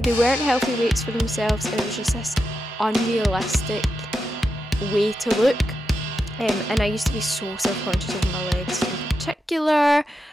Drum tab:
CC |x---x---x---x---|x---x---x---x---|x---x---x---x---|x---x---x---x---|
SD |----o------oo---|----o--o----o---|----o-------o---|----o--o---oo---|
BD |o-----o-o-o---o-|o-----o-o-o---o-|o-----o-o-o---o-|o-----o-o-o---o-|